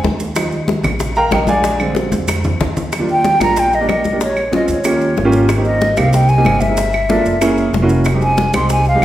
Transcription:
0.03 upright bass D#2, high bongo, low bongo, high conga, maracas
0.20 high bongo, high conga, maracas
0.35 grand piano F3 G3 D#4, high bongo, high conga, claves, maracas
0.52 high conga, maracas
0.68 high bongo, high conga, maracas
0.83 upright bass A#1, low conga, claves, maracas
1.00 high bongo, high conga, low conga, maracas
1.15 grand piano A#4 F5 G5 A#5, high conga, maracas
1.31 upright bass A#1, grand piano G4 A#4 D#5 G5, high bongo, low bongo, high conga, claves, maracas
1.47 grand piano G#4 D5 F5 G#5, high conga, maracas
1.64 high bongo, high conga, maracas
1.79 grand piano D3 G#3 C4, high bongo, high conga, claves, maracas
1.95 high bongo, high conga, maracas
2.12 upright bass F2, high bongo, high conga, maracas
2.28 high bongo, high conga, claves, maracas
2.44 low conga, maracas
2.60 upright bass D#2, high bongo, low bongo, low conga, maracas
2.77 high bongo, low conga, maracas
2.92 high bongo, high conga, claves, maracas
2.99 grand piano G3 A#3 D4 F4
3.09 flute G5, high bongo, high conga, maracas
3.24 high bongo, high conga, maracas
3.40 upright bass A#1, grand piano G3 A#3 D4 F4, flute A#5, high conga, claves, maracas
3.56 flute G5, high bongo, high conga, maracas
3.73 flute D#5, high bongo, high conga, maracas
3.81 grand piano G3 A#3 D4 G4
3.88 upright bass A#1, flute D#5, high bongo, low bongo, high conga, claves, maracas
4.04 high bongo, high conga, maracas
4.12 grand piano G3 A#3 D4 G4
4.21 flute C#5, high bongo, high conga, maracas
4.37 high bongo, high conga, claves, maracas
4.51 grand piano G#3 C4 C#4 F4, flute D#5, high bongo, high conga, maracas
4.68 upright bass D#2, flute C#5, high conga, maracas
4.84 grand piano A#3 C#4 F4 G4, high bongo, high conga, claves, maracas
5.01 high bongo, high conga, maracas
5.17 upright bass G#1, high bongo, low bongo, high conga, maracas
5.25 grand piano A#3 C#4 F4 G4
5.32 high bongo, high conga, maracas
5.49 high bongo, high conga, claves, maracas
5.57 grand piano A#3 C4 D#4 G4
5.65 flute D#5, high bongo, high conga, maracas
5.81 high bongo, high conga, maracas
5.97 upright bass C2, grand piano A#3 C4 D#4 G4, flute F5, high conga, claves, maracas
6.13 flute G5, high bongo, high conga, maracas
6.29 flute G#5, high bongo, high conga, maracas
6.38 grand piano A#3 C4 D#4 G4
6.45 upright bass G1, high bongo, low bongo, high conga, claves, maracas
6.60 flute E5, high bongo, high conga, maracas
6.69 grand piano A#3 C4 D#4 G#4
6.77 high bongo, high conga, maracas
6.93 high bongo, high conga, claves, maracas
7.09 grand piano A#3 D4 F4 A4, high bongo, high conga, maracas
7.25 upright bass F#1, high conga, maracas
7.41 grand piano A#3 C#4 E4 G#4, high bongo, high conga, claves, maracas
7.58 high bongo, high conga, maracas
7.73 upright bass F1, high bongo, low bongo, high conga, maracas
7.82 grand piano A#3 C#4 E4 F#4
7.89 high bongo, high conga, maracas
8.05 high bongo, high conga, claves, maracas
8.14 grand piano G#3 C4 D#4 G4
8.22 flute G#5, high bongo, high conga, maracas
8.37 high bongo, high conga, maracas
8.53 upright bass C2, grand piano G#3 C4 D#4 G4, flute C6, high conga, claves, maracas
8.69 flute G#5, high bongo, high conga, maracas
8.85 flute F5, high bongo, high conga, maracas
8.95 grand piano G#3 C4 D#4 G4

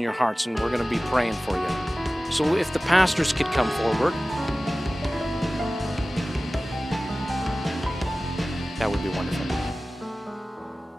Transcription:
0.57 fingered electric bass G1, distorted electric guitar G3 A3 D4 G4, kick, closed hi-hat
0.75 fingered electric bass G1, closed hi-hat
0.94 fingered electric bass G1, distorted electric guitar G3 A3 D4 G4, snare, closed hi-hat
1.13 distorted electric guitar A3 D4 G4, closed hi-hat
1.31 fingered electric bass G1, closed hi-hat
1.50 fingered electric bass F2, kick, closed hi-hat
1.67 fingered electric bass G1, distorted electric guitar G3 A3 D4 G4, snare, closed hi-hat
1.87 fingered electric bass E1, distorted electric guitar A3 D4 G4, kick, closed hi-hat
2.05 fingered electric bass F1, distorted electric guitar F3 A3 C4 F4, kick, closed hi-hat
2.25 fingered electric bass F1, closed hi-hat
2.43 fingered electric bass F2, distorted electric guitar F3 A3 C4 F4, snare, closed hi-hat
2.60 fingered electric bass F1, distorted electric guitar A3 C4 F4, snare, closed hi-hat
2.80 fingered electric bass C2, closed hi-hat
2.99 fingered electric bass D2, kick, closed hi-hat
3.16 fingered electric bass F1, distorted electric guitar F3 A3 C4 F4, snare, closed hi-hat
3.35 distorted electric guitar A3 C4 F4, kick, closed hi-hat
3.53 fingered electric bass D2, distorted electric guitar D3, overdriven electric guitar F3 A3 D4, upright piano F5, kick, crash
3.72 fingered electric bass D2, distorted electric guitar D3, overdriven electric guitar F3 A3, upright piano G5
3.89 overdriven electric guitar F3 A3, distorted electric guitar A3, upright piano A5, snare, open hi-hat
3.94 fingered electric bass D2
4.09 overdriven electric guitar F3 A3, distorted electric guitar F3
4.14 fingered electric bass D2
4.29 fingered electric bass D2, distorted electric guitar D3, overdriven electric guitar F3 A3, upright piano A5, open hi-hat
4.48 fingered electric bass D2, overdriven electric guitar F3 A3, distorted electric guitar A3, kick
4.66 fingered electric bass D2, overdriven electric guitar F3 A3, distorted electric guitar E4, upright piano F5, snare, open hi-hat
4.85 fingered electric bass F#1, overdriven electric guitar F3 A3, distorted electric guitar A3, kick
5.02 fingered electric bass G1, distorted electric guitar G2, overdriven electric guitar F3 B3 D4, upright piano D5, kick, open hi-hat
5.21 fingered electric bass G1, distorted electric guitar D3, overdriven electric guitar F3 B3, upright piano E5
5.42 fingered electric bass G1, overdriven electric guitar F3 B3, distorted electric guitar B3, snare, open hi-hat
5.59 distorted electric guitar F3, overdriven electric guitar F3 B3, upright piano F5
5.78 fingered electric bass G1, distorted electric guitar D3, overdriven electric guitar F3 B3, open hi-hat
5.96 fingered electric bass G1, overdriven electric guitar F3 B3, distorted electric guitar B3, kick
6.15 fingered electric bass G1, overdriven electric guitar F3 B3, distorted electric guitar D4, snare, open hi-hat
6.34 fingered electric bass D2, overdriven electric guitar F3 B3, distorted electric guitar B3, kick, snare
6.53 fingered electric bass C2, distorted electric guitar C3, overdriven electric guitar G3 C4 E4, string machine B4 E5, upright piano E5, kick, open hi-hat
6.70 fingered electric bass C2, distorted electric guitar C3, overdriven electric guitar G3 C4, upright piano G5
6.90 fingered electric bass C2, overdriven electric guitar G3 C4, distorted electric guitar B3, upright piano A5, snare, open hi-hat
7.08 fingered electric bass C2, distorted electric guitar G3, overdriven electric guitar G3 C4
7.20 upright piano A5
7.27 fingered electric bass C2, distorted electric guitar C3, overdriven electric guitar G3 C4, upright piano G5, open hi-hat
7.45 fingered electric bass C2, overdriven electric guitar G3 C4, distorted electric guitar B3, kick
7.64 fingered electric bass E2, overdriven electric guitar G3 C4, distorted electric guitar E4, snare, open hi-hat
7.82 fingered electric bass F1, overdriven electric guitar F3 C4 F4, distorted electric guitar F3, string machine D4 A4, upright piano B5, kick
7.86 string machine F5
8.00 fingered electric bass F1, distorted electric guitar F3, overdriven electric guitar F3 C4, kick, open hi-hat
8.05 upright piano A5
8.18 fingered electric bass F1, overdriven electric guitar F3 C4, distorted electric guitar A3
8.38 fingered electric bass F1, overdriven electric guitar F3 C4, distorted electric guitar A4, snare, open hi-hat
8.56 overdriven electric guitar F3 C4, distorted electric guitar D4
8.75 fingered electric bass F1, overdriven electric guitar F3 C4, distorted electric guitar A3, open hi-hat
8.94 fingered electric bass F1, overdriven electric guitar F3 C4, distorted electric guitar A4, kick
9.12 fingered electric bass F1, overdriven electric guitar F3 C4, distorted electric guitar C5, snare
9.31 fingered electric bass C2, overdriven electric guitar F3 C4, distorted electric guitar A4, snare
9.49 fingered electric bass G1, distorted electric guitar G2 D3 G3 B3 D4, overdriven electric guitar F3 B3, string machine B3 G4 F5, upright piano G5, snare, floor tom, open hi-hat
9.53 overdriven electric guitar D4

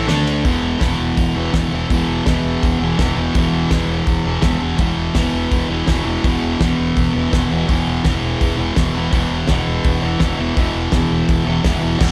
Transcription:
0.07 fingered electric bass D2, distorted electric guitar D3 A3 D4, snare, ride
0.27 ride
0.43 fingered electric bass E1, distorted electric guitar E2 B2 E3, kick, open hi-hat
0.62 fingered electric bass E1
0.79 fingered electric bass E1, distorted electric guitar E2 B2 E3, kick, snare, open hi-hat
1.00 fingered electric bass E1
1.17 fingered electric bass E1, kick, open hi-hat
1.36 fingered electric bass E1, distorted electric guitar B2 E3
1.52 fingered electric bass E1, distorted electric guitar E2 B2 E3, kick, snare, open hi-hat
1.72 fingered electric bass E1, distorted electric guitar B2 E3
1.90 fingered electric bass E1, distorted electric guitar E2 B2 E3, kick, open hi-hat
2.07 fingered electric bass E1
2.26 fingered electric bass E1, distorted electric guitar E2 B2 E3, kick, snare, open hi-hat
2.44 fingered electric bass E1
2.63 fingered electric bass E1, kick, open hi-hat
2.79 fingered electric bass E1, distorted electric guitar E3
2.84 distorted electric guitar B2
2.98 fingered electric bass E1, distorted electric guitar E2 B2 E3, kick, snare, open hi-hat
3.16 fingered electric bass E1, distorted electric guitar B2 E3
3.35 fingered electric bass E1, distorted electric guitar E2 B2 E3, kick, open hi-hat
3.52 fingered electric bass E1
3.71 fingered electric bass E1, distorted electric guitar E2 B2 E3, kick, snare, open hi-hat
3.88 fingered electric bass E1
4.07 fingered electric bass E1, kick, open hi-hat
4.24 fingered electric bass E1, distorted electric guitar B2 E3
4.42 fingered electric bass E1, distorted electric guitar E2 B2 E3, kick, snare, open hi-hat
4.60 fingered electric bass E1, distorted electric guitar B2 E3
4.78 fingered electric bass E1, distorted electric guitar E2 B2 E3, kick, open hi-hat
4.97 fingered electric bass E1
5.15 fingered electric bass E1, distorted electric guitar E2 B2 E3, kick, snare, open hi-hat
5.33 fingered electric bass E1
5.52 fingered electric bass E1, kick, open hi-hat
5.69 fingered electric bass E1, distorted electric guitar B2 E3
5.87 fingered electric bass E1, distorted electric guitar E2 B2 E3, kick, snare, open hi-hat
6.05 fingered electric bass E1, distorted electric guitar B2 E3
6.23 fingered electric bass E1, distorted electric guitar E2 B2 E3, kick, open hi-hat
6.43 fingered electric bass E1
6.60 fingered electric bass E1, distorted electric guitar E2 B2 E3, kick, snare, open hi-hat
6.79 fingered electric bass E1
6.97 fingered electric bass E1, kick, open hi-hat
7.14 fingered electric bass E1, distorted electric guitar B2 E3
7.31 fingered electric bass E1, distorted electric guitar E2 B2 E3, kick, snare, open hi-hat
7.51 fingered electric bass E1, distorted electric guitar B2 E3
7.67 fingered electric bass E1, distorted electric guitar E2 B2 E3, kick, open hi-hat
7.87 fingered electric bass E1
8.04 fingered electric bass E1, distorted electric guitar E2 B2 E3, kick, snare, open hi-hat
8.22 fingered electric bass E1
8.41 fingered electric bass E1, kick, open hi-hat
8.57 fingered electric bass E1, distorted electric guitar B2 E3
8.76 fingered electric bass E1, distorted electric guitar E2 B2 E3, kick, snare, open hi-hat
8.94 fingered electric bass E1, distorted electric guitar B2 E3
9.12 fingered electric bass E1, distorted electric guitar E2 B2 E3, kick, open hi-hat
9.31 fingered electric bass E1
9.48 fingered electric bass E1, distorted electric guitar E2 B2, kick, snare, open hi-hat
9.52 distorted electric guitar E3
9.67 fingered electric bass E1
9.84 fingered electric bass E1, kick, open hi-hat
10.02 fingered electric bass E1, distorted electric guitar B2 E3
10.19 fingered electric bass E1, distorted electric guitar E2 B2 E3, kick, snare, open hi-hat
10.37 fingered electric bass E1, distorted electric guitar B2 E3
10.56 fingered electric bass E1, distorted electric guitar E2 B2 E3, kick, open hi-hat
10.75 fingered electric bass E1
10.92 fingered electric bass E1, distorted electric guitar E2 B2 E3, kick, snare, open hi-hat
11.11 fingered electric bass E1
11.29 fingered electric bass E1, kick, open hi-hat
11.45 fingered electric bass E1, distorted electric guitar B2 E3
11.63 fingered electric bass E1, distorted electric guitar E2 B2 E3, kick, snare, open hi-hat
11.80 fingered electric bass E1, distorted electric guitar B2 E3
11.99 fingered electric bass E1, distorted electric guitar E2 B2 E3, kick, snare, crash

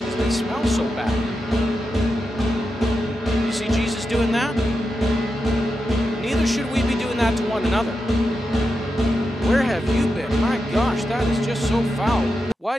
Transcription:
Already playing: distorted electric guitar B2 F#3 B3
0.19 kick, snare, crash
0.63 kick, snare, crash
1.07 kick, snare, crash
1.29 distorted electric guitar F#2 C#3
1.33 distorted electric guitar F#3
1.51 kick, snare, crash
1.94 kick, snare, crash
2.38 kick, snare, crash
2.81 kick, snare, crash
3.26 distorted electric guitar C#3 G#3, kick, snare, crash
3.30 distorted electric guitar C#4
3.69 kick, snare, crash
4.13 kick, snare, crash
4.57 kick, snare, crash
5.00 distorted electric guitar C#3 G#3 C#4, kick, snare, crash
5.45 kick, snare, crash
5.89 kick, snare, crash
6.32 kick, snare, crash
6.76 distorted electric guitar B2 F#3, kick, snare, crash
6.80 distorted electric guitar B3
7.21 kick, snare, crash
7.64 kick, snare, crash
8.08 kick, snare, crash
8.29 distorted electric guitar F#2 C#3
8.34 distorted electric guitar F#3
8.53 kick, snare, crash
8.98 kick, snare, crash
9.42 kick, snare, crash
9.87 kick, snare, crash
10.29 distorted electric guitar C#3 G#3, kick, snare, crash
10.34 distorted electric guitar C#4
10.75 kick, snare, crash
11.19 kick, snare, crash
11.63 kick, snare, crash
12.06 distorted electric guitar F#2 C#3, kick, snare, crash
12.11 distorted electric guitar F#3

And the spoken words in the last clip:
because they smell so bad. You see Jesus doing that? Neither should we be doing that to one another. Where have you been? My gosh, that is just so foul. Why